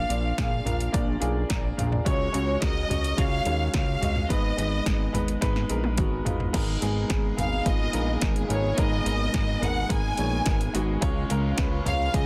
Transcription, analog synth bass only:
0, 0, Header, 1, 2, 480
1, 0, Start_track
1, 0, Tempo, 560224
1, 1764, Time_signature, 4, 2, 24, 8
1, 10501, End_track
2, 0, Start_track
2, 0, Title_t, "Analog synth bass"
2, 0, Program_c, 0, 38
2, 83, Note_on_c, 0, 34, 88
2, 280, Note_off_c, 0, 34, 0
2, 326, Note_on_c, 0, 34, 91
2, 522, Note_off_c, 0, 34, 0
2, 563, Note_on_c, 0, 34, 91
2, 760, Note_off_c, 0, 34, 0
2, 805, Note_on_c, 0, 34, 102
2, 1001, Note_off_c, 0, 34, 0
2, 1044, Note_on_c, 0, 35, 91
2, 1241, Note_off_c, 0, 35, 0
2, 1287, Note_on_c, 0, 34, 93
2, 1483, Note_off_c, 0, 34, 0
2, 1525, Note_on_c, 0, 34, 99
2, 1721, Note_off_c, 0, 34, 0
2, 1767, Note_on_c, 0, 37, 99
2, 1963, Note_off_c, 0, 37, 0
2, 2008, Note_on_c, 0, 37, 85
2, 2203, Note_off_c, 0, 37, 0
2, 2246, Note_on_c, 0, 37, 92
2, 2442, Note_off_c, 0, 37, 0
2, 2488, Note_on_c, 0, 37, 95
2, 2684, Note_off_c, 0, 37, 0
2, 2725, Note_on_c, 0, 37, 98
2, 2922, Note_off_c, 0, 37, 0
2, 2965, Note_on_c, 0, 39, 90
2, 3162, Note_off_c, 0, 39, 0
2, 3205, Note_on_c, 0, 37, 91
2, 3402, Note_off_c, 0, 37, 0
2, 3447, Note_on_c, 0, 37, 93
2, 3643, Note_off_c, 0, 37, 0
2, 3686, Note_on_c, 0, 32, 97
2, 3882, Note_off_c, 0, 32, 0
2, 3923, Note_on_c, 0, 32, 92
2, 4121, Note_off_c, 0, 32, 0
2, 4166, Note_on_c, 0, 32, 88
2, 4363, Note_off_c, 0, 32, 0
2, 4404, Note_on_c, 0, 32, 87
2, 4601, Note_off_c, 0, 32, 0
2, 4645, Note_on_c, 0, 32, 99
2, 4842, Note_off_c, 0, 32, 0
2, 4884, Note_on_c, 0, 34, 82
2, 5125, Note_on_c, 0, 32, 97
2, 5138, Note_off_c, 0, 34, 0
2, 5322, Note_off_c, 0, 32, 0
2, 5363, Note_on_c, 0, 32, 91
2, 5561, Note_off_c, 0, 32, 0
2, 5605, Note_on_c, 0, 32, 101
2, 5802, Note_off_c, 0, 32, 0
2, 5846, Note_on_c, 0, 32, 89
2, 6042, Note_off_c, 0, 32, 0
2, 6084, Note_on_c, 0, 32, 98
2, 6281, Note_off_c, 0, 32, 0
2, 6323, Note_on_c, 0, 32, 98
2, 6521, Note_off_c, 0, 32, 0
2, 6561, Note_on_c, 0, 32, 90
2, 6759, Note_off_c, 0, 32, 0
2, 6803, Note_on_c, 0, 34, 89
2, 7001, Note_off_c, 0, 34, 0
2, 7042, Note_on_c, 0, 32, 93
2, 7240, Note_off_c, 0, 32, 0
2, 7282, Note_on_c, 0, 32, 100
2, 7480, Note_off_c, 0, 32, 0
2, 7522, Note_on_c, 0, 32, 98
2, 7720, Note_off_c, 0, 32, 0
2, 7760, Note_on_c, 0, 32, 98
2, 7959, Note_off_c, 0, 32, 0
2, 8005, Note_on_c, 0, 32, 98
2, 8202, Note_off_c, 0, 32, 0
2, 8243, Note_on_c, 0, 32, 96
2, 8441, Note_off_c, 0, 32, 0
2, 8484, Note_on_c, 0, 32, 96
2, 8681, Note_off_c, 0, 32, 0
2, 8727, Note_on_c, 0, 34, 97
2, 8923, Note_off_c, 0, 34, 0
2, 8963, Note_on_c, 0, 32, 97
2, 9161, Note_off_c, 0, 32, 0
2, 9209, Note_on_c, 0, 32, 96
2, 9404, Note_off_c, 0, 32, 0
2, 9444, Note_on_c, 0, 37, 101
2, 9641, Note_off_c, 0, 37, 0
2, 9690, Note_on_c, 0, 37, 93
2, 9884, Note_off_c, 0, 37, 0
2, 9923, Note_on_c, 0, 37, 100
2, 10120, Note_off_c, 0, 37, 0
2, 10167, Note_on_c, 0, 37, 94
2, 10363, Note_off_c, 0, 37, 0
2, 10401, Note_on_c, 0, 37, 100
2, 10501, Note_off_c, 0, 37, 0
2, 10501, End_track
0, 0, End_of_file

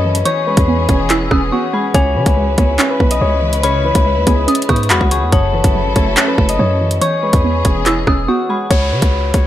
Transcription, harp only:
0, 0, Header, 1, 2, 480
1, 0, Start_track
1, 0, Key_signature, 4, "minor"
1, 0, Tempo, 422535
1, 290, Time_signature, 4, 2, 24, 8
1, 10749, End_track
2, 0, Start_track
2, 0, Title_t, "Harp"
2, 0, Program_c, 0, 46
2, 0, Note_on_c, 0, 66, 98
2, 0, Note_on_c, 0, 68, 80
2, 0, Note_on_c, 0, 71, 78
2, 0, Note_on_c, 0, 73, 82
2, 0, Note_on_c, 0, 75, 76
2, 284, Note_off_c, 0, 73, 0
2, 288, Note_on_c, 0, 73, 99
2, 524, Note_off_c, 0, 71, 0
2, 528, Note_on_c, 0, 71, 81
2, 654, Note_off_c, 0, 66, 0
2, 712, Note_off_c, 0, 68, 0
2, 1011, Note_on_c, 0, 68, 83
2, 1718, Note_off_c, 0, 75, 0
2, 1728, Note_on_c, 0, 66, 86
2, 1961, Note_off_c, 0, 68, 0
2, 1965, Note_on_c, 0, 68, 74
2, 2204, Note_off_c, 0, 73, 0
2, 2209, Note_on_c, 0, 73, 110
2, 2449, Note_off_c, 0, 71, 0
2, 2453, Note_on_c, 0, 71, 69
2, 2929, Note_off_c, 0, 73, 0
2, 2933, Note_on_c, 0, 73, 72
2, 3288, Note_off_c, 0, 71, 0
2, 3292, Note_on_c, 0, 71, 83
2, 3529, Note_on_c, 0, 75, 79
2, 3646, Note_off_c, 0, 73, 0
2, 3650, Note_on_c, 0, 73, 84
2, 4127, Note_off_c, 0, 73, 0
2, 4132, Note_on_c, 0, 73, 113
2, 4366, Note_off_c, 0, 71, 0
2, 4370, Note_on_c, 0, 71, 76
2, 4497, Note_off_c, 0, 66, 0
2, 4548, Note_off_c, 0, 68, 0
2, 4846, Note_on_c, 0, 68, 79
2, 5556, Note_off_c, 0, 75, 0
2, 5566, Note_on_c, 0, 66, 92
2, 5804, Note_off_c, 0, 68, 0
2, 5808, Note_on_c, 0, 68, 77
2, 6039, Note_off_c, 0, 73, 0
2, 6043, Note_on_c, 0, 73, 101
2, 6286, Note_off_c, 0, 71, 0
2, 6290, Note_on_c, 0, 71, 83
2, 6765, Note_off_c, 0, 73, 0
2, 6769, Note_on_c, 0, 73, 78
2, 7122, Note_off_c, 0, 71, 0
2, 7126, Note_on_c, 0, 71, 81
2, 7370, Note_on_c, 0, 75, 77
2, 7486, Note_off_c, 0, 73, 0
2, 7490, Note_on_c, 0, 73, 85
2, 7963, Note_off_c, 0, 73, 0
2, 7968, Note_on_c, 0, 73, 101
2, 8202, Note_off_c, 0, 71, 0
2, 8207, Note_on_c, 0, 71, 79
2, 8334, Note_off_c, 0, 66, 0
2, 8391, Note_off_c, 0, 68, 0
2, 8691, Note_on_c, 0, 68, 84
2, 9396, Note_off_c, 0, 75, 0
2, 9408, Note_on_c, 0, 66, 85
2, 9641, Note_off_c, 0, 68, 0
2, 9646, Note_on_c, 0, 68, 74
2, 9884, Note_off_c, 0, 73, 0
2, 9889, Note_on_c, 0, 73, 106
2, 10128, Note_off_c, 0, 71, 0
2, 10132, Note_on_c, 0, 71, 68
2, 10608, Note_off_c, 0, 73, 0
2, 10612, Note_on_c, 0, 73, 74
2, 10749, Note_off_c, 0, 66, 0
2, 10749, Note_off_c, 0, 68, 0
2, 10749, Note_off_c, 0, 71, 0
2, 10749, Note_off_c, 0, 73, 0
2, 10749, End_track
0, 0, End_of_file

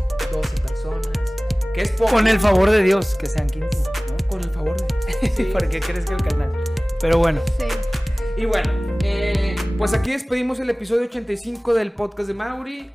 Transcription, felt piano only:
0, 0, Header, 1, 2, 480
1, 0, Start_track
1, 0, Tempo, 468750
1, 1174, Time_signature, 4, 2, 24, 8
1, 10299, End_track
2, 0, Start_track
2, 0, Title_t, "Felt piano"
2, 0, Program_c, 0, 0
2, 101, Note_on_c, 0, 74, 69
2, 194, Note_off_c, 0, 74, 0
2, 211, Note_on_c, 0, 72, 90
2, 663, Note_off_c, 0, 72, 0
2, 692, Note_on_c, 0, 70, 75
2, 891, Note_off_c, 0, 70, 0
2, 933, Note_on_c, 0, 69, 75
2, 1131, Note_off_c, 0, 69, 0
2, 1176, Note_on_c, 0, 70, 101
2, 1373, Note_off_c, 0, 70, 0
2, 1412, Note_on_c, 0, 72, 77
2, 1611, Note_off_c, 0, 72, 0
2, 1653, Note_on_c, 0, 70, 79
2, 1851, Note_off_c, 0, 70, 0
2, 1891, Note_on_c, 0, 69, 88
2, 2343, Note_off_c, 0, 69, 0
2, 2373, Note_on_c, 0, 67, 77
2, 2571, Note_off_c, 0, 67, 0
2, 2616, Note_on_c, 0, 69, 93
2, 2813, Note_off_c, 0, 69, 0
2, 2855, Note_on_c, 0, 70, 85
2, 3052, Note_off_c, 0, 70, 0
2, 3091, Note_on_c, 0, 72, 93
2, 3290, Note_off_c, 0, 72, 0
2, 3332, Note_on_c, 0, 70, 70
2, 3678, Note_off_c, 0, 70, 0
2, 3701, Note_on_c, 0, 72, 80
2, 3899, Note_off_c, 0, 72, 0
2, 3943, Note_on_c, 0, 74, 78
2, 4035, Note_off_c, 0, 74, 0
2, 4054, Note_on_c, 0, 70, 76
2, 4733, Note_off_c, 0, 70, 0
2, 4774, Note_on_c, 0, 72, 81
2, 4972, Note_off_c, 0, 72, 0
2, 5013, Note_on_c, 0, 70, 100
2, 5211, Note_off_c, 0, 70, 0
2, 5252, Note_on_c, 0, 72, 88
2, 5451, Note_off_c, 0, 72, 0
2, 5491, Note_on_c, 0, 70, 86
2, 5690, Note_off_c, 0, 70, 0
2, 5733, Note_on_c, 0, 69, 84
2, 6184, Note_off_c, 0, 69, 0
2, 6213, Note_on_c, 0, 67, 85
2, 6411, Note_off_c, 0, 67, 0
2, 6453, Note_on_c, 0, 69, 88
2, 6651, Note_off_c, 0, 69, 0
2, 6692, Note_on_c, 0, 70, 79
2, 6890, Note_off_c, 0, 70, 0
2, 6931, Note_on_c, 0, 72, 95
2, 7130, Note_off_c, 0, 72, 0
2, 7171, Note_on_c, 0, 70, 77
2, 7517, Note_off_c, 0, 70, 0
2, 7539, Note_on_c, 0, 72, 74
2, 7738, Note_off_c, 0, 72, 0
2, 7780, Note_on_c, 0, 74, 80
2, 7873, Note_off_c, 0, 74, 0
2, 7894, Note_on_c, 0, 72, 95
2, 8345, Note_off_c, 0, 72, 0
2, 8372, Note_on_c, 0, 70, 80
2, 8570, Note_off_c, 0, 70, 0
2, 8613, Note_on_c, 0, 69, 74
2, 8811, Note_off_c, 0, 69, 0
2, 8854, Note_on_c, 0, 70, 107
2, 9052, Note_off_c, 0, 70, 0
2, 9094, Note_on_c, 0, 72, 78
2, 9292, Note_off_c, 0, 72, 0
2, 9333, Note_on_c, 0, 70, 82
2, 9531, Note_off_c, 0, 70, 0
2, 9571, Note_on_c, 0, 69, 82
2, 10023, Note_off_c, 0, 69, 0
2, 10051, Note_on_c, 0, 67, 80
2, 10250, Note_off_c, 0, 67, 0
2, 10299, End_track
0, 0, End_of_file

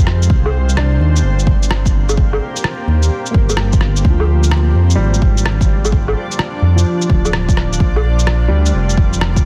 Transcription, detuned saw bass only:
0, 0, Header, 1, 2, 480
1, 0, Start_track
1, 0, Tempo, 468750
1, 308, Time_signature, 4, 2, 24, 8
1, 9677, End_track
2, 0, Start_track
2, 0, Title_t, "Detuned saw bass"
2, 0, Program_c, 0, 39
2, 0, Note_on_c, 0, 41, 97
2, 295, Note_off_c, 0, 41, 0
2, 305, Note_on_c, 0, 36, 99
2, 1016, Note_off_c, 0, 36, 0
2, 1022, Note_on_c, 0, 39, 91
2, 1252, Note_off_c, 0, 39, 0
2, 1263, Note_on_c, 0, 31, 81
2, 2455, Note_off_c, 0, 31, 0
2, 2941, Note_on_c, 0, 39, 95
2, 3172, Note_off_c, 0, 39, 0
2, 3423, Note_on_c, 0, 31, 92
2, 4135, Note_off_c, 0, 31, 0
2, 4142, Note_on_c, 0, 38, 103
2, 4854, Note_off_c, 0, 38, 0
2, 4862, Note_on_c, 0, 41, 96
2, 5092, Note_off_c, 0, 41, 0
2, 5098, Note_on_c, 0, 32, 89
2, 6292, Note_off_c, 0, 32, 0
2, 6777, Note_on_c, 0, 41, 90
2, 7009, Note_off_c, 0, 41, 0
2, 7266, Note_on_c, 0, 26, 92
2, 7977, Note_off_c, 0, 26, 0
2, 7987, Note_on_c, 0, 34, 100
2, 8697, Note_off_c, 0, 34, 0
2, 8703, Note_on_c, 0, 38, 91
2, 8932, Note_off_c, 0, 38, 0
2, 8948, Note_on_c, 0, 29, 86
2, 9677, Note_off_c, 0, 29, 0
2, 9677, End_track
0, 0, End_of_file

